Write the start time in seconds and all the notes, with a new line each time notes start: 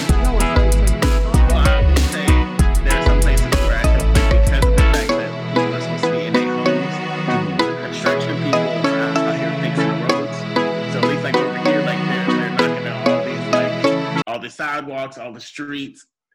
Already playing: E3 E4
0.09 E1 B2 G#3 B3 E4 G#4, kick, closed hi-hat
0.25 closed hi-hat
0.40 B3 E4 G#4, closed hi-hat
0.56 G#1 B3 E4 G#4 B4
0.72 closed hi-hat
0.87 closed hi-hat
1.02 B3 E4 G#4 B4, kick, cross-stick, snare, closed hi-hat
1.34 B1 D#3 F#3 B3 D#4 F#4, kick, closed hi-hat
1.49 muted clean electric guitar stroke, closed hi-hat
1.65 B3 D#4 F#4 B4 C#5, kick, closed hi-hat
1.81 C#2
1.96 cross-stick, snare, closed hi-hat
2.12 closed hi-hat
2.27 B1 B3 D#4 F#4 B4, closed hi-hat
2.59 E1 B2 E3 G#3 B3 E4 G#4, kick, closed hi-hat
2.75 closed hi-hat
2.90 E4 G#4 B4, closed hi-hat
3.06 F#1 B3 E4 G#4 B4
3.22 closed hi-hat
3.37 closed hi-hat
3.52 E1 B3 E4 G#4 B4 C#5, kick, cross-stick, snare, closed hi-hat
3.84 A1 C#3 E3 A3 C#4 E4 A4 D#5, kick, closed hi-hat
3.99 muted clean electric guitar stroke, closed hi-hat
4.15 C#4 E4 A4, kick, snare, closed hi-hat
4.31 G#1 C#5, kick, cross-stick
4.47 kick, closed hi-hat
4.62 B4, kick, closed hi-hat
4.77 C#4 E4 A4, kick, closed hi-hat
4.93 A4, snare
5.09 B2 E3 G#3 B3 E4 G#4 C#5
5.56 B3 E4 G#4 B4
6.03 B3 E4 G#4 B4
6.34 D#3 F#3 B3 D#4 F#4 B4
6.65 B3 D#4 F#4 C#5
7.28 B3 D#4 F#4
7.59 B2 E3 G#3 B3 E4 G#4 B4
8.06 B3 E4 G#4 C#5
8.52 B3 E4 G#4 D#5
8.84 C#3 A3 C#4 E4 A4 C#5
9.15 C#4 E4 A4 E5
9.77 C#4 E4 A4
10.09 B2 G#3 B3 E4 G#4 C#5
10.56 B3 E4 G#4 B4
11.02 B3 E4 G#4 B4
11.34 D#3 F#3 B3 D#4 F#4 B4
11.65 B3 D#4 F#4 C#5
12.27 B3 D#4 F#4
12.59 B2 E3 G#3 B3 E4 G#4 B4
13.06 B3 E4 G#4 C#5
13.53 B3 E4 G#4 D#5
13.84 C#3 A3 C#4 E4 A4 C#5
14.15 C#4 E4 A4